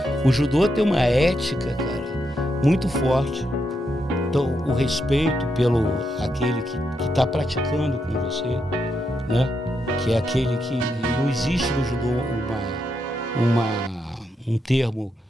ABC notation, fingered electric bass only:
X:1
M:4/4
L:1/16
Q:"Swing" 1/4=104
K:Dbmix
V:1 name="Fingered electric bass" clef=bass
D,,4- D,, z C,, D,,3 C,,4 =D,,2 | D,,2 C,,2 D,,3 C,,2 z D,, D,, F,,2 _F,,2 | E,,2 D,,2 B,,,3 E,,2 z E,, D,, z2 E,,2 | G,,,2 F,,,2 G,,,3 F,,,2 z G,,, G,,, =A,,,2 =C,,2 |
C,,2 B,,,2 G,,,3 C,, C,2 B,,2 E,, z B,,, C,, | D,,16 |]